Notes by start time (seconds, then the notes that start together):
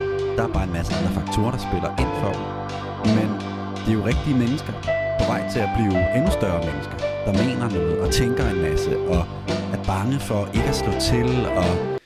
Already playing: G1 B3 D4 F4 G4 A4 D5
0.19 ride
0.54 G1, kick, ride
0.90 G2 F3 B3 D4, snare, ride
1.26 A5, ride
1.62 G5, ride
1.96 G1 D#3 F#3 C4 D4 F4 A4 B4 G#5, kick, ride
2.32 B3 D4 F4 G4, ride
2.69 snare, ride
3.04 G2 F3 B3 D4, snare, ride
3.40 ride
3.76 ride
4.11 G1, kick, ride
4.47 ride
4.83 G1, ride
4.88 E5
5.19 G2 F3 B3 D4, snare, ride
5.55 ride
5.60 G5
5.90 ride
5.95 E5
6.25 G1 G3 B3 D4 F4 A4 B4, kick, ride
6.32 D5
6.62 ride
6.67 B4
6.99 D5, snare, ride
7.34 G2 F3 B3 D4, snare, ride
7.38 B4
7.70 A4, ride
8.05 G4, kick, ride
8.41 G1 G4, kick, ride
8.77 ride
9.13 G1, kick, ride
9.47 G2 F3 B3 D4, snare, ride
9.84 ride
10.20 ride
10.54 C2 C3 G3 A#3 C4 D4 E4 G4 A#4, kick, ride
10.59 A4
10.77 G4
10.92 E4, ride
11.12 A4
11.27 G4, snare, ride
11.48 E4
11.62 C3 G3 A#3 E4 A4, snare, ride
11.83 G4